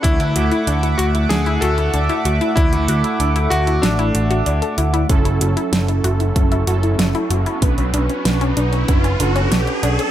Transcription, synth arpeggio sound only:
\new Staff \with { instrumentName = "Synth arpeggio sound" } { \time 4/4 \key fis \minor \tempo 4 = 95 d'16 e'16 fis'16 e'16 d'16 e'16 fis'16 e'16 d'16 e'16 fis'16 e'16 d'16 e'16 fis'16 e'16 | d'16 e'16 fis'16 e'16 d'16 e'16 fis'16 e'16 d'16 e'16 fis'16 fis'16 d''16 a'16 e'16 e'16 | cis'16 e'16 fis'16 e'16 cis'16 e'16 fis'16 e'16 cis'16 e'16 fis'16 e'16 cis'16 e'16 fis'16 e'16 | b16 cis'16 d'16 cis'16 b16 cis'16 d'16 cis'16 b16 cis'16 d'16 cis'16 b16 cis'16 d'16 cis'16 | }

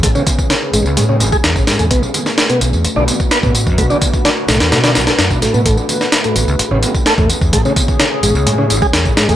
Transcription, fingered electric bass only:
\new Staff \with { instrumentName = "Fingered electric bass" } { \clef bass \time 4/4 \key a \major \tempo 4 = 128 a,,16 r4 r16 a,,16 cis,16 a,8 a,,16 r16 e,16 a,,16 r16 e,16 | b,,16 r4 r16 b,,16 e,16 r16 b,,16 r8. a,8 fis,16 | b,,16 r4 r16 b,,16 e,16 b,8 b,,16 r16 fis,16 b,,16 r16 a,16 | a,,16 r4 r16 a,,16 cis,16 r16 a,,16 r8. e,16 r16 e,16 |
a,,16 r4 r16 a,,16 cis,16 a,8 a,,16 r16 e,16 a,,16 r16 e,16 | }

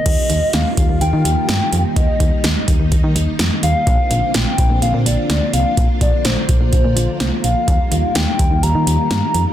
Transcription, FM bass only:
\new Staff \with { instrumentName = "FM bass" } { \clef bass \time 4/4 \key ees \major \tempo 4 = 126 ees,16 r16 ees,16 r16 ees,16 r16 ees,16 ees,16 ees,16 ees16 ees,16 r16 g,16 r16 f,16 r16 | ees,16 r16 ees,16 r16 ees,16 r16 ees,16 ees,16 ees,16 ees16 ees,16 r16 f,16 r16 ees,16 r16 | bes,,16 r16 bes,,16 r16 bes,,16 r16 bes,,16 bes,,16 bes,,16 bes,16 bes,,16 r16 d,16 r16 c,16 r16 | bes,,16 r16 bes,,16 r16 bes,,16 r16 bes,,16 bes,,16 bes,,16 bes,16 bes,,16 r16 c,16 r16 bes,,16 r16 |
ees,16 r16 ees,16 r16 ees,16 r16 ees,16 ees,16 ees,16 ees16 ees,16 r16 g,16 r16 f,16 r16 | }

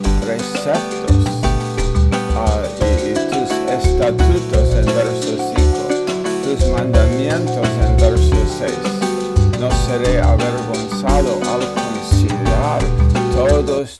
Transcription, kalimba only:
\new Staff \with { instrumentName = "Kalimba" } { \time 4/4 \key g \major \tempo 4 = 87 g'16 b'16 b'16 d''16 b'16 g'16 d'16 g''16 g'16 g''16 g'16 g16 g'16 b'16 b'16 d''16 | c''16 fis'16 d'16 fis''16 fis'16 fis''16 fis'16 fis16 fis'16 b'16 c''16 d''16 c''16 fis'16 d'16 fis''16 | fis'16 fis''16 fis'16 fis16 fis'16 b'16 c''16 d''16 c''16 fis'16 d'16 fis''16 fis'16 fis''16 fis'16 fis16 | g'16 g''16 g'16 g16 fis'16 b'16 b'16 d''16 b'16 g'16 d'16 g''16 g'16 g''16 g'16 g16 |
fis'16 b'16 b'16 d''16 b'16 g'16 d'16 g''16 g'16 g''16 g'16 g16 fis'16 b'16 b'16 d''16 | }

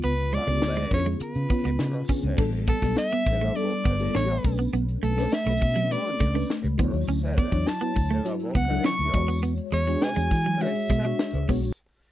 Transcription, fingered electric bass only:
\new Staff \with { instrumentName = "Fingered electric bass" } { \clef bass \time 4/4 \key a \mixolydian \tempo 4 = 102 cis,8. cis,16 d,8 eis,8 r16 cis16 r16 cis,16 cis8 r16 cis,16 | a,,8. b,,16 r8 a,,8 r8 g,,8 a,,8 b,,8 | b,,8 b,,8 r16 b,,16 b,8. r16 cis,8 r16 cis,16 d,16 dis,16 | d,8. e,16 r8 d,8 r8 cis,8 r16 d,16 e,8~ |
e,8 e,8 r16 e,16 e8. r16 b,8 r16 cis,16 b,,16 ais,,16 | }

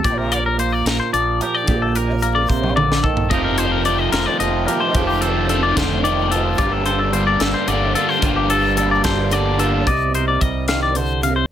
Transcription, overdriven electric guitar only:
\new Staff \with { instrumentName = "Overdriven electric guitar" } { \time 6/8 \key g \minor \tempo 4. = 73 r2. | r2. | <f, c ees a c' f'>8 <ees a c' f'>8 <ees a c' f'>8 <ees a c' f'>8 <ees a c' f'>8 <ees a c' f'>8 | <f, c ees a c' f'>8 <ees a c' f'>8 <ees a c' f'>8 <ees a c' f'>8 <ees a c' f'>8 <ees a c' f'>8 |
<g, d g bes d'>8 <g bes d'>8 <d g bes d'>8 <g bes d'>8 <d g bes d'>8 <g bes d'>8 | <g, d g bes d'>8 <g bes d'>8 <d g bes d'>8 <g bes d'>8 <d g bes d'>8 <g bes d'>8 | r2. | }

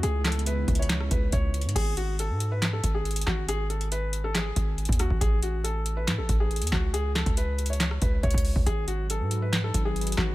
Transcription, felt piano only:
\new Staff \with { instrumentName = "Felt piano" } { \time 4/4 \key gis \phrygian \tempo 4 = 139 gis'8 a'8 b'8. cis''8. b'8 cis''4 | gis'8 fis'8 a'8. b'8 a'8 gis'8. fis'8 | gis'8 a'8 b'8. a'16 gis'4. fis'8 | gis'8 fis'8 a'8. b'8 a'8 gis'8. fis'8 |
gis'8 a'8 b'8. cis''8. b'8 cis''4 | gis'8 fis'8 a'8. b'8 a'8 gis'8. fis'8 | }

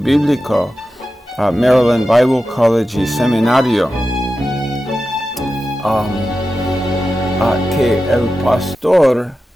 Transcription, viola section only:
\new Staff \with { instrumentName = "Viola section" } { \time 3/4 \key fis \minor \tempo 4 = 123 r4 <a fis'>4 <a fis'>4 | r4 <gis gis'>4 <gis gis'>4 | r4 <fis d'>4 <gis d'>4 | r4 <a fis'>4 <b eis'>4 |
<cis' fis'>2.~ | <cis' fis'>2. | }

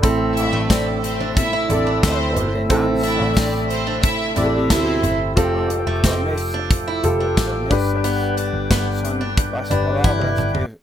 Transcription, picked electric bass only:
\new Staff \with { instrumentName = "Picked electric bass" } { \clef bass \time 4/4 \key g \mixolydian \tempo 4 = 90 a,,8. a,,16 a,,4. a,,8 d,8 g,,8 | a,,8. a,,16 a,,4. a,,8 d,8 g,,8 | f,,8. f,,16 f,,4. f,,8 a,,8 g,,8~ | g,,8. g,,16 g,,4. g,,8 g,,8 g,,8 | }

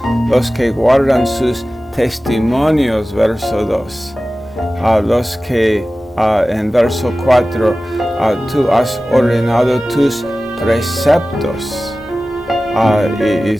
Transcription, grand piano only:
\new Staff \with { instrumentName = "Grand piano" } { \time 6/8 \key f \minor \tempo 4. = 53 << { bes''4. f''4. | aes'4. f''4 ees''8 | f''2~ f''8 r8 | aes'4. f''4 ees''8 |
des''2~ des''8 r8 | aes'4. f''4 des''8 | } \\ { bes,,4. <f' des''>4. | des,4. <f' des''>4. | f,4. <f' c''>4. | f,8 c''8 f'8 c''8 c8 c''8 |
bes,,8 des''8 f'8 des''8 f,8 des''8 | des,8 des''8 f'8 des''8 aes,4 | } >> }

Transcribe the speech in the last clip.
Los que guardan sus testimonios, verso 2. Uh, los que uh, en verso 4, uh, tú has ordenado tus preceptos y,